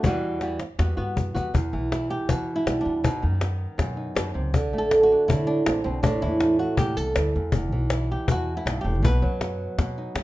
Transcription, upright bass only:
0.03 0.60 E2 medium
0.79 0.93 E2 medium
0.97 1.14 G2 medium
1.17 1.33 F#2 medium
1.35 1.52 E2 medium
1.54 1.75 E2 medium
1.73 2.15 B1 medium
2.29 2.58 E3 medium
2.66 2.80 B1 medium
2.86 3.04 F#2 medium
3.04 3.25 B1 medium
3.23 3.65 F#2 medium
3.79 4.07 B2 medium
4.16 4.30 F#2 medium
4.35 4.54 C#2 medium
4.54 4.72 D2 medium
4.72 5.15 A1 medium
5.29 5.57 D3 medium
5.67 5.81 A1 medium
5.86 6.03 B1 medium
6.03 6.24 A1 medium
6.23 6.65 E2 medium
6.79 6.93 A2 medium
6.97 7.14 C2 medium
7.16 7.33 D2 medium
7.35 7.55 E2 medium
7.54 7.72 E1 medium
7.72 8.15 B1 medium
8.29 8.57 E2 medium
8.66 8.80 B1 medium
8.84 9.03 E1 medium
9.03 9.24 B1 medium
9.22 9.65 F#2 medium
9.78 10.07 B2 medium
10.15 10.23 F#2 medium

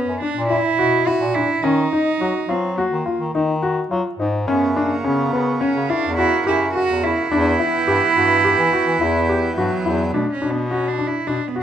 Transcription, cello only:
0.00 0.20 C#4 medium
0.21 0.47 D4 medium
0.48 1.09 E4 loud
1.07 1.36 F#4 loud
1.34 1.65 E4 medium
1.64 2.52 D#4 medium
2.50 2.80 C4 medium
2.79 3.35 A#3 medium
4.48 4.78 B3 medium
4.77 5.06 A#3 medium
5.04 5.63 B3 medium
5.61 5.91 C#4 medium
5.90 6.16 D4 medium
6.17 6.44 E4 loud
6.47 6.73 E4 medium
6.74 7.05 F#4 loud
7.04 9.56 E4 loud
9.57 10.15 F#3 loud
10.13 10.32 A3 medium
10.32 10.52 C#4 medium
10.50 10.69 B3 medium
10.70 10.89 C#4 medium
10.88 11.08 D4 medium
11.07 11.29 E4 medium
11.27 11.49 D4 medium
11.47 11.60 B3 medium

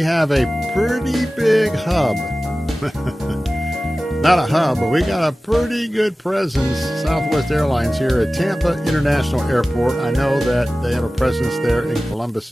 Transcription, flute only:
0.36 0.89 F5 medium
0.88 1.13 A#4 medium
1.14 1.66 C#5 medium
1.64 1.91 D#5 medium
1.91 2.65 F5 medium
3.46 4.00 F5 medium
3.98 4.52 A#4 medium
4.50 4.75 C#5 medium
4.75 4.99 F5 medium
5.01 5.09 D#5 medium
5.53 5.61 D#5 medium
6.55 7.08 C#5 medium
7.07 7.59 F5 medium
7.83 8.11 D#5 medium
8.09 9.12 C#5 loud
9.56 9.65 B4 medium
9.63 10.16 A#4 medium
10.14 10.66 C#5 loud
10.93 10.99 B4 medium
11.17 12.14 A#4 loud

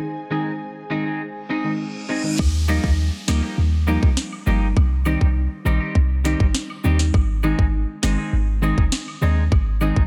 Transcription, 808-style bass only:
2.39 2.79 D#2 loud
2.84 3.10 D#2 medium
3.28 3.41 D2 medium
3.58 3.98 D#2 medium
4.03 4.16 C2 medium
4.47 4.74 G1 medium
4.77 5.17 C2 loud
5.21 5.48 C2 loud
5.66 5.79 A#1 medium
5.95 6.35 C2 medium
6.40 6.53 G#1 loud
6.84 7.11 D#2 medium
7.14 7.54 G#1 loud
7.59 7.85 G#1 medium
8.03 8.17 G1 medium
8.33 8.73 G#1 medium
8.78 8.91 F1 medium
9.22 9.49 D#2 medium
9.52 9.92 G#1 loud
9.96 10.07 G#1 loud

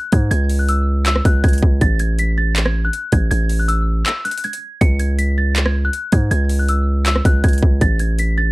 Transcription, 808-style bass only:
0.13 0.31 G#2 loud
0.31 1.21 C#2 loud
1.25 1.43 C#2 loud
1.44 1.62 C#2 loud
1.63 1.81 C#2 loud
1.81 2.90 A1 loud
3.13 3.31 A1 loud
3.31 4.03 A1 loud
4.81 5.90 C#2 loud
6.13 6.31 G#2 loud
6.31 7.21 C#2 loud
7.25 7.43 C#2 loud
7.44 7.62 C#2 loud
7.63 7.81 C#2 loud
7.81 8.51 A1 loud

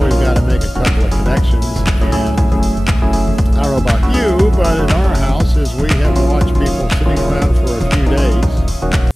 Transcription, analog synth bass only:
0.11 0.52 A#1 medium
0.50 0.69 D#1 loud
0.75 1.02 D#1 medium
1.01 1.33 F#1 loud
1.37 1.48 F#1 loud
1.76 2.08 F#1 medium
2.12 2.53 C#2 medium
2.52 2.70 F#1 loud
2.77 2.96 F#1 loud
3.02 3.34 F#1 loud
3.38 3.49 F#1 medium
3.78 4.10 F#1 medium
4.14 4.55 C#2 medium
4.53 4.72 F#1 loud
4.79 4.97 F#1 medium
5.04 5.36 F#1 loud
5.40 5.51 D#1 loud
5.80 6.12 D#1 loud
6.16 6.57 A#1 medium
6.55 6.74 D#1 loud
6.80 6.99 D#1 loud
7.06 7.38 D#1 loud
7.42 7.53 D#1 loud
7.81 8.13 D#1 medium
8.17 8.58 A#1 medium
8.57 8.75 D#1 loud
8.82 9.09 D#1 loud
9.07 9.11 F#1 loud

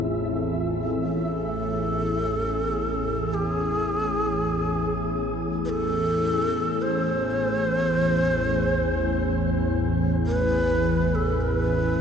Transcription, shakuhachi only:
1.04 3.35 A4 medium
3.34 3.47 G4 medium
3.47 5.38 G#4 medium
5.65 5.70 B4 medium
5.69 6.83 A4 loud
6.82 9.70 C5 medium
10.27 11.16 B4 medium
11.15 11.43 A4 medium
11.41 11.58 A#4 medium
11.58 12.00 B4 medium

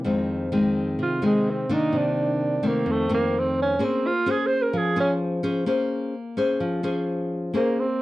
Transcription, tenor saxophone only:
1.02 1.23 F4 medium
1.26 1.51 G#3 medium
1.50 1.75 C4 medium
1.74 1.99 D#4 medium
1.97 2.68 D4 medium
2.66 2.93 A#3 medium
2.92 3.12 A3 medium
3.14 3.41 A#3 medium
3.39 3.59 C4 medium
3.62 3.86 C#4 medium
3.85 4.08 C4 medium
4.07 4.32 F4 medium
4.31 4.48 G#4 medium
4.47 4.64 C5 loud
4.62 4.79 A#4 medium
4.77 4.99 G#4 medium
5.00 5.13 C#4 medium
7.56 7.81 A#3 medium
7.79 8.02 C4 medium

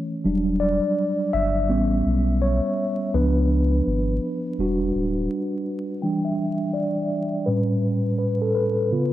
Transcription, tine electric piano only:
0.00 0.20 E3 medium
0.00 0.20 A3 soft
0.00 0.21 C#4 medium
0.24 1.65 F#3 medium
0.24 1.65 G3 soft
0.24 1.65 D4 medium
0.60 1.34 D5 medium
1.33 2.44 E5 loud
1.69 3.09 G3 medium
1.69 3.10 B3 soft
1.69 3.10 C#4 medium
2.42 3.16 C#5 medium
3.14 4.54 F3 soft
3.14 4.54 B3 soft
3.14 4.55 D4 medium
3.14 5.26 B4 medium
4.59 5.10 G3 soft
4.59 5.11 D4 soft
4.59 5.11 F#4 medium
6.02 7.07 E3 soft
6.02 7.07 G3 soft
6.02 7.08 D4 medium
6.02 6.26 G5 medium
6.25 6.71 E5 medium
6.73 7.42 D5 medium
7.46 7.99 A2 soft
7.46 7.99 G3 soft
7.46 7.99 C#4 soft
7.46 8.17 B4 medium
8.18 8.43 B4 medium
8.42 8.54 A4 medium
8.55 9.12 B4 medium
8.92 9.12 C#3 soft
8.92 9.12 B3 soft
8.92 9.12 F4 medium

